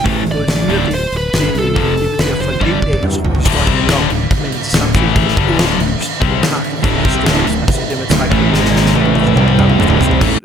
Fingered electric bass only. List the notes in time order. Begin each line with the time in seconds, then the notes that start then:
0.06 A1
0.27 A1
0.48 A1
0.68 D1
0.90 D1
1.12 D1
1.33 G1
1.55 C2
1.76 F1
2.19 F1
2.40 F1
2.61 G1
2.82 G1
3.04 G2
3.24 G1
3.46 D1
3.67 C2
3.88 D1
4.10 D1
4.31 muted fingered electric bass stroke
4.73 D1
4.95 A1
5.37 G1
5.57 D1
5.79 D1
6.00 muted fingered electric bass stroke
6.22 C2
6.43 muted fingered electric bass stroke
6.84 D1
7.05 C2
7.26 D1
7.47 D1
7.68 muted fingered electric bass stroke
8.10 D1
8.32 A1
8.51 G#1
8.94 A1
9.36 C2
9.80 D1
10.00 C2
10.22 A1